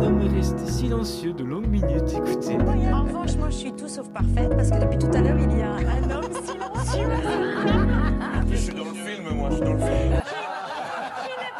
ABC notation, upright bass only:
X:1
M:4/4
L:1/16
Q:"Swing 16ths" 1/4=94
K:C#m
V:1 name="Upright bass" clef=bass
C,,3 z B,,,2 z4 B,,,3 z3 | F,,,3 z E,,,2 z4 F,,,2 G,,,2 ^B,,,2 | C,,3 z B,,,2 z4 B,,,3 z3 | F,,,3 z E,,,2 z4 F,,,2 G,,,2 ^B,,,2 |]